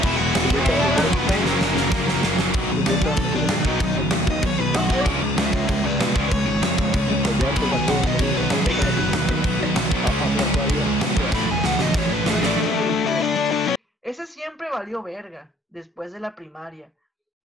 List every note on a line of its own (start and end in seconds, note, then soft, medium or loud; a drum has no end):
0.01 0.30 E1 loud
0.01 0.18 E2 loud
0.01 0.17 B2 loud
0.01 0.19 E3 loud
0.01 0.19 G#3 loud
0.01 0.18 B3 loud
0.01 0.16 E4 medium
0.01 0.17 E4 loud
0.01 0.04 E5 loud
0.01 kick loud
0.01 crash medium
0.16 0.33 E2 medium
0.16 0.33 B2 medium
0.16 0.33 G#3 medium
0.16 0.33 B3 medium
0.16 0.34 E4 medium
0.16 0.63 F#4 medium
0.16 0.64 F#5 loud
0.21 0.32 E3 medium
0.33 0.48 E1 medium
0.33 0.48 E2 loud
0.33 0.47 B2 loud
0.33 0.51 E3 loud
0.33 0.50 G#3 loud
0.33 0.50 B3 loud
0.33 0.49 E4 loud
0.33 snare loud
0.33 crash medium
0.49 0.63 E1 medium
0.49 0.63 E2 medium
0.49 0.65 B2 medium
0.49 0.65 E3 medium
0.49 0.65 G#3 loud
0.49 0.66 B3 loud
0.49 0.67 E4 loud
0.49 kick medium
0.65 0.92 E1 loud
0.65 0.79 E2 loud
0.65 0.79 B2 loud
0.65 0.83 E3 loud
0.65 0.82 G#3 loud
0.65 0.82 B3 loud
0.65 0.96 E4 medium
0.65 0.81 E4 loud
0.65 0.96 E5 loud
0.65 kick loud
0.65 crash medium
0.79 0.93 E2 medium
0.79 0.93 B2 loud
0.79 0.94 E3 loud
0.79 0.97 B3 medium
0.79 0.98 E4 loud
0.84 0.96 E3 medium
0.84 0.97 G#3 medium
0.94 1.11 E1 loud
0.94 1.11 E2 loud
0.94 1.11 B2 loud
0.94 1.14 E3 medium
0.94 1.13 G#3 loud
0.94 1.13 C#4 medium
0.94 1.12 C#5 medium
0.94 snare loud
0.94 crash medium
0.99 1.13 B3 loud
0.99 1.12 E4 loud
1.12 1.27 F1 medium
1.12 1.26 E2 medium
1.12 1.26 B2 medium
1.12 1.27 E3 medium
1.12 1.28 G#3 medium
1.12 1.28 B3 medium
1.12 1.29 B3 medium
1.12 1.28 E4 loud
1.12 1.27 B4 medium
1.12 kick medium
1.27 1.55 F#1 loud
1.27 1.45 F#2 loud
1.27 1.44 C#3 loud
1.27 1.44 F#3 medium
1.27 1.44 G#3 medium
1.27 1.43 A#3 loud
1.27 1.42 C#4 loud
1.27 1.45 G#4 medium
1.27 kick loud
1.27 snare medium
1.43 1.58 F#2 medium
1.43 1.58 C#3 medium
1.43 1.59 F#3 medium
1.43 1.59 A#3 medium
1.43 2.36 A#3 medium
1.43 1.60 C#4 loud
1.43 2.35 A#4 medium
1.43 snare medium
1.59 1.73 F#1 medium
1.59 1.76 F#2 loud
1.59 1.75 C#3 medium
1.59 1.75 F#3 loud
1.59 1.74 A#3 loud
1.59 1.73 C#4 loud
1.59 snare medium
1.75 1.89 F#1 medium
1.75 1.89 F#2 medium
1.75 1.90 C#3 medium
1.75 1.90 F#3 loud
1.75 1.91 A#3 medium
1.75 1.92 C#4 loud
1.75 snare medium
1.90 2.18 F#1 loud
1.90 2.07 F#2 loud
1.90 2.06 C#3 loud
1.90 2.06 F#3 medium
1.90 2.05 A#3 loud
1.90 2.05 C#4 loud
1.90 kick loud
1.90 snare loud
2.06 2.21 F#2 medium
2.06 2.21 C#3 medium
2.06 2.22 F#3 medium
2.06 2.22 A#3 loud
2.06 2.23 C#4 loud
2.06 snare medium
2.22 2.36 F#1 loud
2.22 2.39 F#2 loud
2.22 2.38 C#3 loud
2.22 2.38 F#3 medium
2.22 2.38 A#3 loud
2.22 2.37 C#4 loud
2.22 snare loud
2.38 2.52 F#1 medium
2.38 2.54 F#2 medium
2.38 2.54 C#3 medium
2.38 2.54 F#3 medium
2.38 2.54 A#3 loud
2.38 2.53 C#4 medium
2.38 snare loud
2.54 2.68 B1 medium
2.54 2.69 B2 medium
2.54 2.70 D#3 medium
2.54 2.70 F#3 medium
2.54 2.70 B3 loud
2.54 kick loud
2.54 crash medium
2.71 2.84 B1 medium
2.71 2.85 B2 medium
2.71 2.85 D#3 medium
2.71 2.85 F#3 medium
2.86 3.00 B1 medium
2.86 3.00 B2 medium
2.86 3.01 D#3 medium
2.86 3.01 F#3 medium
2.86 3.03 D5 medium
2.86 snare loud
2.86 crash medium
3.02 3.15 B1 medium
3.02 3.16 B2 medium
3.02 3.16 D#3 medium
3.02 3.16 F#3 medium
3.02 3.33 A4 medium
3.02 kick medium
3.17 3.31 B1 loud
3.17 3.31 B2 medium
3.17 3.31 D#3 medium
3.17 3.32 F#3 medium
3.17 kick loud
3.17 crash medium
3.32 3.47 B1 medium
3.32 3.47 B2 medium
3.32 3.47 D#3 medium
3.32 3.48 F#3 medium
3.32 3.65 D4 medium
3.48 3.62 G#2 medium
3.48 3.63 B2 medium
3.48 3.63 D#3 medium
3.48 3.64 F#3 medium
3.48 snare loud
3.48 crash medium
3.65 3.78 B1 medium
3.65 3.79 B2 medium
3.65 3.80 D#3 loud
3.65 3.80 F#3 loud
3.65 3.80 B3 loud
3.65 3.96 D#4 medium
3.65 kick medium
3.80 3.94 B1 medium
3.80 3.95 B2 medium
3.80 3.95 D#3 medium
3.80 3.95 F#3 medium
3.80 kick loud
3.80 crash medium
3.94 4.08 F#1 medium
3.94 4.11 B2 medium
3.94 4.11 D#3 medium
3.94 4.10 F#3 medium
4.10 4.24 D#2 medium
4.10 4.26 B2 medium
4.10 4.26 D#3 medium
4.10 4.25 F#3 medium
4.10 snare loud
4.10 crash medium
4.26 4.40 D#2 medium
4.26 4.42 B2 medium
4.26 4.42 D#3 medium
4.26 4.41 F#3 medium
4.26 4.44 D#5 loud
4.26 kick medium
4.42 4.56 B1 loud
4.42 4.57 B2 medium
4.42 4.58 D#3 medium
4.42 4.57 F#3 medium
4.42 4.60 C#5 medium
4.42 kick medium
4.42 crash medium
4.58 4.73 B1 medium
4.58 4.73 B2 medium
4.58 4.73 D#3 medium
4.58 4.72 F#3 medium
4.58 4.75 B4 medium
4.73 4.88 B1 medium
4.73 4.88 B2 medium
4.73 4.89 D#3 medium
4.73 4.88 F#3 medium
4.73 5.05 F#4 medium
4.73 snare loud
4.73 crash medium
4.89 5.03 B1 loud
4.89 5.05 B2 medium
4.89 5.05 D#3 loud
4.89 5.05 F#3 loud
4.89 5.05 B3 loud
4.89 kick medium
5.05 5.19 C#2 medium
5.05 5.19 C#3 medium
5.05 5.19 G#3 loud
5.05 5.21 C#4 loud
5.05 kick loud
5.05 crash medium
5.20 5.35 C#2 medium
5.20 5.35 C#3 medium
5.20 5.35 G#3 medium
5.36 5.50 C#2 medium
5.36 5.50 C#3 medium
5.36 5.51 G#3 medium
5.36 5.50 C#5 medium
5.36 5.52 E5 loud
5.36 snare loud
5.36 crash medium
5.52 5.67 C#2 medium
5.52 5.66 C#3 medium
5.52 5.67 G#3 medium
5.52 5.67 C#5 medium
5.52 5.68 E5 medium
5.52 kick medium
5.68 5.82 C#2 loud
5.68 5.83 C#3 medium
5.68 5.83 G#3 medium
5.68 5.84 C#5 medium
5.68 5.85 E5 medium
5.68 kick loud
5.68 crash medium
5.83 5.97 C#2 medium
5.83 5.98 C#3 medium
5.83 5.98 G#3 medium
5.83 5.99 B4 medium
5.83 6.00 D5 medium
5.99 6.13 B2 loud
5.99 6.14 C#3 medium
5.99 6.14 G#3 medium
5.99 6.15 B4 medium
5.99 6.15 D5 medium
5.99 snare loud
5.99 crash medium
6.15 6.29 C#2 medium
6.15 6.30 C#3 loud
6.15 6.30 G#3 medium
6.15 6.31 C#4 loud
6.15 6.30 B4 medium
6.15 6.31 D5 loud
6.15 kick medium
6.31 6.45 C#2 medium
6.31 6.45 C#3 medium
6.31 6.45 G#3 medium
6.31 7.23 C#5 medium
6.31 kick loud
6.31 crash medium
6.46 6.60 G#1 medium
6.46 6.61 C#3 medium
6.46 6.61 G#3 medium
6.62 6.75 F2 medium
6.62 6.76 C#3 medium
6.62 6.76 G#3 medium
6.62 snare loud
6.62 crash medium
6.77 6.92 F2 medium
6.77 6.91 C#3 medium
6.77 6.91 G#3 medium
6.77 kick medium
6.92 7.07 C#2 medium
6.92 7.07 C#3 medium
6.92 7.07 G#3 medium
6.92 kick loud
6.92 crash medium
7.08 7.22 C#2 medium
7.08 7.22 C#3 medium
7.08 7.23 G#3 medium
7.23 7.38 C#2 medium
7.23 7.39 C#3 medium
7.23 7.39 G#3 medium
7.23 snare loud
7.23 crash medium
7.40 7.54 C#2 medium
7.40 7.55 C#3 medium
7.40 7.55 G#3 loud
7.40 7.56 C#4 loud
7.40 kick medium
7.56 7.70 B1 medium
7.56 7.71 B2 medium
7.56 7.72 D#3 loud
7.56 7.72 F#3 medium
7.56 7.72 B3 loud
7.56 7.72 B5 medium
7.56 kick loud
7.56 crash medium
7.72 7.86 B1 medium
7.72 7.86 B2 medium
7.72 7.87 D#3 medium
7.72 7.87 F#3 medium
7.72 7.88 G#5 medium
7.87 8.02 B1 medium
7.87 8.02 B2 medium
7.87 8.02 D#3 medium
7.87 8.02 F#3 medium
7.87 8.04 F#5 medium
7.87 snare loud
7.87 crash medium
8.03 8.17 B1 medium
8.03 8.18 B2 medium
8.03 8.18 D#3 medium
8.03 8.18 F#3 medium
8.03 8.22 D#5 medium
8.03 kick medium
8.19 8.33 B1 medium
8.19 8.34 B2 medium
8.19 8.34 D#3 medium
8.19 8.33 F#3 medium
8.19 8.82 B3 medium
8.19 8.36 C#5 medium
8.19 kick loud
8.19 crash medium
8.34 8.48 B1 medium
8.34 8.49 B2 medium
8.34 8.49 D#3 medium
8.34 8.49 F#3 medium
8.34 8.51 B4 loud
8.50 8.64 G#2 medium
8.50 8.65 B2 medium
8.50 8.65 D#3 medium
8.50 8.65 F#3 loud
8.50 8.69 G#4 loud
8.50 snare loud
8.50 crash medium
8.66 8.79 B1 medium
8.66 8.81 B2 medium
8.66 8.81 D#3 medium
8.66 8.82 F#3 loud
8.66 8.81 B3 loud
8.66 9.59 B4 loud
8.66 kick medium
8.82 8.95 B1 medium
8.82 8.96 B2 medium
8.82 8.96 D#3 medium
8.82 8.96 F#3 medium
8.82 9.45 B3 medium
8.82 kick loud
8.82 crash medium
8.97 9.11 F#1 medium
8.97 9.11 B2 medium
8.97 9.12 D#3 medium
8.97 9.10 F#3 medium
9.12 9.27 D#2 medium
9.12 9.27 B2 medium
9.12 9.28 D#3 medium
9.12 9.27 F#3 medium
9.12 snare loud
9.12 crash medium
9.29 9.42 D#2 medium
9.29 9.43 B2 medium
9.29 9.43 D#3 medium
9.29 9.43 F#3 medium
9.29 kick medium
9.44 9.57 B1 loud
9.44 9.59 B2 medium
9.44 9.59 D#3 medium
9.44 9.58 F#3 medium
9.44 10.07 B3 medium
9.44 kick loud
9.44 crash medium
9.60 9.74 B1 medium
9.60 9.74 B2 medium
9.60 9.74 D#3 medium
9.60 9.73 F#3 medium
9.75 9.89 B1 loud
9.75 9.90 B2 medium
9.75 9.91 D#3 medium
9.75 9.89 F#3 medium
9.75 snare loud
9.75 crash medium
9.91 10.05 B1 medium
9.91 10.07 B2 medium
9.91 10.07 D#3 loud
9.91 10.07 F#3 loud
9.91 10.06 B3 loud
9.91 kick medium
10.07 10.20 C#2 loud
10.07 10.21 C#3 loud
10.07 10.22 G#3 medium
10.07 10.23 C#4 loud
10.07 kick loud
10.07 crash medium
10.23 10.36 C#2 medium
10.23 10.36 C#3 medium
10.23 10.37 G#3 medium
10.37 10.52 C#2 medium
10.37 10.52 C#3 medium
10.37 10.52 G#3 medium
10.37 snare loud
10.37 crash medium
10.54 10.67 C#2 medium
10.54 10.69 C#3 medium
10.54 10.69 G#3 medium
10.54 kick medium
10.70 10.83 C#2 loud
10.70 10.84 C#3 medium
10.70 10.84 G#3 medium
10.70 11.32 C#4 medium
10.70 kick loud
10.70 crash medium
10.85 10.98 C#2 medium
10.85 11.00 C#3 medium
10.85 11.00 G#3 medium
11.01 11.14 B2 loud
11.01 11.16 C#3 medium
11.01 11.16 G#3 medium
11.01 snare loud
11.01 crash medium
11.17 11.30 A#1 loud
11.17 11.32 C#3 medium
11.17 11.32 G#3 medium
11.17 11.32 C#4 loud
11.17 kick medium
11.32 11.46 A1 loud
11.32 11.47 A2 medium
11.32 11.47 E3 loud
11.32 11.48 A3 loud
11.32 11.51 B5 loud
11.32 kick loud
11.32 snare medium
11.47 11.61 E1 loud
11.47 11.62 A2 medium
11.47 11.62 E3 medium
11.47 11.65 G#5 loud
11.63 11.77 C#2 loud
11.63 11.76 A2 medium
11.63 11.77 E3 medium
11.63 11.80 F#5 loud
11.63 snare medium
11.78 11.92 C#2 medium
11.78 11.92 A2 medium
11.78 11.92 E3 loud
11.78 snare medium
11.82 11.98 D#5 medium
11.93 12.08 A1 loud
11.93 12.08 A2 medium
11.93 12.08 E3 medium
11.93 kick loud
11.93 snare medium
11.98 12.58 A3 medium
11.98 12.12 C#5 loud
12.10 12.24 A1 medium
12.10 12.24 A2 medium
12.10 12.24 E3 medium
12.10 12.27 B4 medium
12.25 12.39 A1 medium
12.25 12.40 A2 medium
12.25 12.41 E3 medium
12.25 snare loud
12.30 12.44 G#4 loud
12.42 12.55 A1 medium
12.42 12.56 A2 medium
12.42 12.57 E3 loud
12.42 12.57 A3 loud
12.42 snare medium
12.46 12.59 D5 loud
12.57 12.72 D3 loud
12.57 12.71 A3 loud
12.57 13.03 A3 medium
12.57 12.71 D4 loud
12.57 13.07 A4 medium
12.72 12.88 D3 medium
12.72 12.88 A3 medium
12.72 12.88 D4 loud
12.89 13.04 D3 loud
12.89 13.04 A3 loud
12.89 13.04 D4 loud
13.05 13.19 D3 medium
13.05 13.18 A3 medium
13.05 13.18 D4 loud
13.05 13.21 E4 medium
13.05 13.21 E5 loud
13.20 13.35 D3 loud
13.20 13.35 A3 loud
13.20 13.35 D4 loud
13.20 13.51 D4 medium
13.20 13.50 D5 loud
13.36 13.50 D3 medium
13.36 13.51 A3 medium
13.36 13.51 D4 loud
13.51 13.66 D3 loud
13.51 13.66 A3 loud
13.51 13.66 D4 loud
13.51 13.66 D4 medium
13.51 13.67 D5 loud
13.67 13.76 B2 loud
13.67 13.76 F#3 loud
13.67 13.76 B3 loud
13.67 13.76 C#4 medium
13.67 13.76 C#5 medium